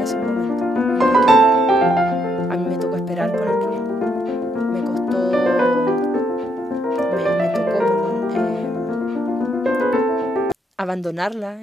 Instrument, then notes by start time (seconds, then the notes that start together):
grand piano
Already playing: A3 C4 F4 F5
0.09 F4
0.22 A#3
0.36 F4
0.49 D4
0.61 F4
0.76 B3
0.88 F4
1.00 D4 C5 C6
1.15 G#4 B4 B5
1.28 C4 A4 A5
1.42 E4
1.55 C4
1.69 G4 G5
1.81 F3 F5
1.90 G5
1.97 F4 F5
2.11 C4
2.24 A4
2.38 F3
2.52 F4
2.65 C4
2.80 A4
2.93 F3
3.08 F4
3.20 A3 D5
3.34 A4 C5
3.47 G3 A#4
3.62 E4
3.75 A#3
3.89 G4
4.01 A3 F4
4.16 F4
4.28 C4
4.42 F4
4.55 A#3
4.68 F4
4.82 D4
4.94 F4
5.08 B3
5.21 F4
5.33 D4 D5
5.46 F4 C5
5.59 B3 B4
5.74 D4
5.87 F4 G4
6.02 D4
6.14 C4 A4
6.29 F4
6.43 C4
6.58 F4
6.71 C4
6.84 E4 A#4
6.98 C4 D5
7.13 G4 C5
7.25 F3 D5
7.40 F4 E5
7.54 A3 D5
7.67 A4 C5
7.80 G3 A#4
7.95 E4
8.08 A#3
8.22 G4
8.35 A3 F4
8.49 F4
8.63 C4
8.75 F4
8.89 A#3
9.01 F4
9.15 D4
9.28 F4
9.40 B3
9.53 F4
9.66 D4 C5
9.80 G#4 B4
9.93 C4 A4
10.08 E4
10.22 C4
10.36 G4